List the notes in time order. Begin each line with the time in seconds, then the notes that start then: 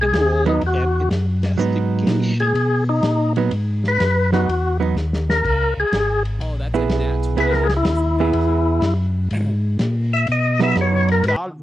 Already playing: B1
0.01 G#4
0.13 D#2, snare, hi-hat pedal, ride
0.46 F#3 B3 D#4, ride
0.61 E2, ride
0.66 F#4
1.11 F#2, snare, hi-hat pedal, ride
1.43 snare, ride
1.58 G#2 F#3 B3 D#4, ride
2.07 A#2, snare, hi-hat pedal, ride
2.40 G#4, ride
2.54 B2, ride
2.89 D#4
3.03 A#2, snare, hi-hat pedal, ride
3.36 F#3 B3 D#4, ride
3.51 G#2, ride
3.84 snare
3.88 B4
4.00 F#2, snare, hi-hat pedal, ride
4.32 F#3 B3 D#4 F#4, snare
4.48 E2, ride
4.80 F#3 B3 D#4
4.95 D#2, snare, hi-hat pedal
5.13 snare
5.30 A#4, snare
5.44 C#2, kick, crash
5.77 C#2 G#4
5.92 G#1, snare, hi-hat pedal, ride
6.25 ride
6.41 A#1, ride
6.74 B3 E4 G#4
6.88 B1, snare, hi-hat pedal, ride
7.36 C#2 B3 E4 G#4 B4, ride
7.51 A#4, snare
7.64 G#4
7.69 snare, ride
7.77 E4
7.85 D#2, snare, hi-hat pedal, ride
8.20 B3 E4 G#4
8.33 E2, ride
8.81 F#2, snare, hi-hat pedal, ride
9.31 G#2, ride
9.79 A#2, snare, hi-hat pedal, ride
10.13 E5
10.27 B2, ride
10.32 D#5
10.59 F#3 B3 D#4, snare
10.63 E5
10.75 F#2, snare, hi-hat pedal, ride
10.81 C#5
11.08 A#4, ride
11.23 G#2, ride
11.28 B4